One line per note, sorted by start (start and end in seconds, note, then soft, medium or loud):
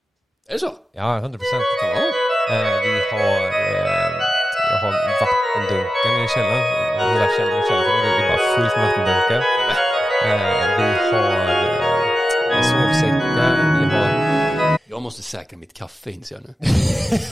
1.41 1.56 B4 medium
1.59 1.74 C#5 medium
1.77 1.92 D#5 medium
1.94 2.09 C#5 medium
2.12 2.27 B4 medium
2.29 2.44 E5 medium
2.47 2.61 D#5 medium
2.64 2.79 C#5 medium
2.82 3.03 B4 medium
3.17 3.38 C#5 medium
3.51 3.73 D#5 medium
3.85 4.07 E5 medium
4.20 4.42 F#5 medium
4.55 4.77 E5 medium
4.91 5.06 D#5 medium
5.07 5.23 C#5 medium
5.25 5.40 B4 medium
5.42 5.57 A#4 medium
5.60 5.82 B4 medium
5.94 6.16 C#5 medium
6.29 6.88 D#5 medium
6.99 7.13 F#4 medium
6.99 7.31 A#4 medium
7.16 7.31 G#4 medium
7.33 7.48 A#4 medium
7.50 7.65 G#4 medium
7.68 7.83 F#4 medium
7.68 8.28 C#5 medium
7.85 8.00 B4 medium
8.02 8.17 A#4 medium
8.19 8.35 G#4 medium
8.36 8.58 F#4 medium
8.36 8.96 D#5 medium
8.72 8.93 G#4 medium
9.06 9.27 A#4 medium
9.06 9.27 F#5 medium
9.40 9.62 B4 medium
9.40 9.55 G#5 medium
9.58 9.73 F#5 medium
9.75 9.97 C#5 medium
9.75 9.90 F5 medium
9.92 10.07 D#5 medium
10.10 10.31 B4 medium
10.10 10.24 C#5 medium
10.27 10.42 D#5 medium
10.44 10.59 A#4 medium
10.44 10.65 F5 medium
10.60 10.76 G#4 medium
10.78 10.93 F#4 medium
10.78 10.99 D#5 medium
10.95 11.10 F4 medium
11.12 11.34 F#4 medium
11.12 11.27 C#5 medium
11.30 11.45 D#5 medium
11.47 11.68 G#4 medium
11.47 11.62 F5 medium
11.63 11.79 D#5 medium
11.80 12.40 A#4 medium
11.80 12.03 C#5 medium
12.16 12.37 F#5 medium
12.50 12.65 B1 medium
12.50 12.65 B2 medium
12.50 13.10 D#4 medium
12.50 13.10 G#5 medium
12.68 12.83 C#2 medium
12.68 12.83 C#3 medium
12.85 13.00 D#2 medium
12.85 13.00 D#3 medium
13.02 13.17 C#2 medium
13.02 13.18 C#3 medium
13.19 13.34 B1 medium
13.19 13.34 B2 medium
13.19 13.79 F#4 medium
13.19 13.79 F#5 medium
13.36 13.52 E2 medium
13.36 13.52 E3 medium
13.55 13.69 D#2 medium
13.55 13.70 D#3 medium
13.72 13.87 C#2 medium
13.72 13.87 C#3 medium
13.89 14.10 B1 medium
13.89 14.10 B2 medium
13.89 14.48 G#4 medium
13.89 14.48 E5 medium
14.24 14.45 C#2 medium
14.24 14.45 C#3 medium
14.58 14.77 D#2 medium
14.58 14.77 D#3 medium
14.58 14.77 B4 medium
14.58 14.77 D#5 medium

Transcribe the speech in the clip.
det så? ja, 100 procent. Come on. Eh, vi har, eh, jag har vattendunkar nere i källaren. Hela käll, vårt källarförråd är bara fullt med vattendunkar. Nej. Eh, vi har, vi har sovsäckar, vi har... Jag måste säkra mitt kaffe inser jag nu.